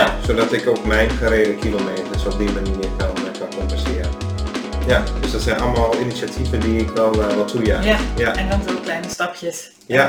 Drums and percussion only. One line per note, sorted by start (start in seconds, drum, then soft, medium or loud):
0.07 snare medium
0.07 closed hi-hat medium
0.07 ride medium
0.24 kick loud
0.24 snare medium
0.24 closed hi-hat medium
0.24 ride medium
0.24 tambourine medium
0.33 snare soft
0.41 snare loud
0.41 closed hi-hat medium
0.41 ride medium
0.50 snare medium
0.59 snare medium
0.59 closed hi-hat medium
0.59 ride medium
0.59 tambourine medium
0.76 closed hi-hat medium
0.76 ride medium
0.85 snare soft
0.93 closed hi-hat medium
0.93 ride medium
0.93 tambourine medium
1.02 snare medium
1.10 snare loud
1.10 closed hi-hat medium
1.10 ride medium
1.28 closed hi-hat medium
1.28 ride medium
1.28 tambourine medium
1.36 closed hi-hat soft
1.45 snare medium
1.45 closed hi-hat medium
1.45 ride medium
1.62 kick loud
1.62 snare loud
1.62 closed hi-hat medium
1.62 ride medium
1.62 tambourine medium
1.71 snare soft
1.71 ride soft
1.79 snare loud
1.79 closed hi-hat medium
1.79 ride medium
1.97 closed hi-hat medium
1.97 ride medium
1.97 tambourine medium
2.05 snare soft
2.14 kick loud
2.14 closed hi-hat medium
2.14 ride medium
2.23 snare soft
2.31 closed hi-hat medium
2.31 ride medium
2.31 tambourine medium
2.40 snare medium
2.48 snare loud
2.48 closed hi-hat loud
2.48 ride medium
2.57 ride soft
2.66 kick medium
2.66 snare soft
2.66 closed hi-hat medium
2.66 ride medium
2.66 tambourine medium
2.74 closed hi-hat soft
2.83 snare medium
2.83 closed hi-hat loud
2.83 ride medium
3.00 kick loud
3.00 snare medium
3.00 closed hi-hat medium
3.00 ride medium
3.00 tambourine medium
3.09 snare soft
3.17 snare loud
3.17 closed hi-hat medium
3.17 ride medium
3.26 snare medium
3.35 snare medium
3.35 closed hi-hat medium
3.35 ride medium
3.35 tambourine medium
3.52 closed hi-hat loud
3.52 ride medium
3.61 snare soft
3.69 closed hi-hat medium
3.69 ride medium
3.69 tambourine medium
3.78 snare medium
3.78 tambourine soft
3.87 snare loud
3.87 closed hi-hat loud
3.87 ride medium
4.04 kick medium
4.04 snare soft
4.04 closed hi-hat medium
4.04 ride medium
4.04 tambourine medium
4.13 closed hi-hat soft
4.21 snare medium
4.21 closed hi-hat loud
4.21 ride medium
4.30 closed hi-hat soft
4.38 closed hi-hat medium
4.38 ride medium
4.38 tambourine medium
4.47 snare soft
4.47 snare medium
4.47 closed hi-hat soft
4.47 tambourine soft
4.55 snare loud
4.55 closed hi-hat loud
4.55 ride medium
4.64 snare soft
4.64 snare medium
4.64 tambourine soft
4.73 closed hi-hat medium
4.73 ride medium
4.73 tambourine medium
4.81 snare soft
4.90 kick loud
4.90 closed hi-hat medium
4.90 crash medium
4.90 ride medium
4.99 snare soft
5.07 closed hi-hat medium
5.07 ride medium
5.07 tambourine medium
5.16 snare medium
5.24 snare loud
5.24 closed hi-hat loud
5.24 ride medium
5.33 ride soft
5.41 kick medium
5.41 snare soft
5.41 closed hi-hat medium
5.41 ride medium
5.41 tambourine medium
5.50 closed hi-hat soft
5.59 snare medium
5.59 closed hi-hat loud
5.59 ride medium
5.76 kick loud
5.76 snare medium
5.76 closed hi-hat medium
5.76 ride medium
5.76 tambourine medium
5.85 snare soft
5.93 snare loud
5.93 closed hi-hat medium
5.93 ride medium
6.02 snare medium
6.11 snare medium
6.11 closed hi-hat medium
6.11 ride medium
6.11 tambourine medium
6.28 closed hi-hat medium
6.28 ride medium
6.37 snare soft
6.45 closed hi-hat medium
6.45 ride medium
6.45 tambourine medium
6.54 snare medium
6.62 snare loud
6.62 closed hi-hat medium
6.62 ride medium
6.79 closed hi-hat medium
6.79 ride medium
6.79 tambourine medium
6.88 closed hi-hat soft
6.97 snare medium
6.97 closed hi-hat medium
6.97 ride medium
7.14 kick loud
7.14 snare loud
7.14 closed hi-hat medium
7.14 ride medium
7.14 tambourine medium
7.23 snare soft
7.23 ride soft
7.31 snare loud
7.31 closed hi-hat loud
7.31 ride medium
7.48 closed hi-hat medium
7.48 ride medium
7.48 tambourine medium
7.57 snare soft
7.65 kick loud
7.65 closed hi-hat medium
7.65 ride medium
7.74 snare soft
7.83 closed hi-hat medium
7.83 ride medium
7.83 tambourine medium
7.92 snare medium
8.00 snare loud
8.00 closed hi-hat medium
8.00 ride medium
8.09 ride soft
8.17 kick medium
8.17 snare soft
8.17 closed hi-hat medium
8.17 ride medium
8.17 tambourine medium
8.26 closed hi-hat soft
8.35 snare medium
8.35 closed hi-hat medium
8.35 ride medium
8.52 kick loud
8.52 snare medium
8.52 closed hi-hat medium
8.52 ride medium
8.52 tambourine medium
8.61 snare soft
8.69 snare loud
8.69 closed hi-hat medium
8.69 ride medium
8.78 snare medium
8.86 snare medium
8.86 closed hi-hat medium
8.86 ride medium
8.86 tambourine medium
9.04 closed hi-hat medium
9.04 ride medium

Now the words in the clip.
ja. zodat ik ook mijn gereden kilometers op die manier kan, kan compenseren. Ja, dus dat zijn allemaal initiatieven die ik wel, wel toejuich. Ja. ja, en dan zo kleine stapjes ja.